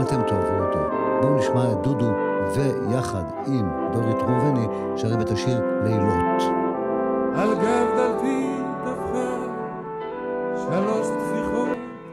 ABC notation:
X:1
M:6/8
L:1/16
Q:3/8=72
K:Flyd
V:1 name="Trumpet"
A4 d2 c4 A2 | B8- B2 z2 | G4 c2 A2 G4 | F2 F4 A6 |
[K:G] G4 c2 A4 G2 | F4 G2 F4 A2 | B4 c2 B6 |]
V:2 name="Flugelhorn"
^D6 D6 | D6 G2 F2 E2 | C12 | C6 C6 |
[K:G] C6 A,6 | A,8- A,2 z2 | B,6 D6 |]
V:3 name="French horn" clef=bass
C6 C6 | G,8- G,2 z2 | G,12 | F,6 F,3 G,3 |
[K:G] A,6 G,6 | F,8- F,2 z2 | G,6 A,2 G,2 F,2 |]
V:4 name="Euphonium" clef=bass
C,6 C,6 | D,8- D,2 z2 | E,12 | F,6 F,6 |
[K:G] E,6 E,6 | D,8- D,2 z2 | E,6 D,6 |]
V:5 name="Tuba" clef=bass
^F,,,12 | G,,,8- G,,,2 z2 | C,,12- | C,,12 |
[K:G] C,,6 ^C,,6 | D,,8- D,,2 z2 | G,,6 E,,6 |]